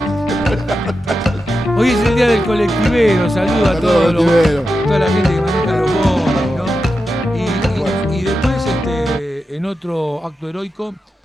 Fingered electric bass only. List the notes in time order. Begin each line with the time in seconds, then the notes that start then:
0.08 G1
0.29 A1
0.46 A#1
0.87 F#1
1.26 G1
1.49 A#1
1.67 A#1
1.88 C2
2.06 D2
2.46 A#1
2.86 D2
3.08 A#1
3.25 A1
3.47 C#2
3.65 B1
4.05 A1
4.45 G1
4.85 D2
5.07 F#2
5.25 D2
5.65 A1
6.05 F#1
6.27 D2
6.45 G1
6.67 A1
6.84 A#1
7.25 A1
7.64 G1
7.87 F#1
8.04 D#2
8.26 D2
8.44 C2
8.66 A#1
8.84 C2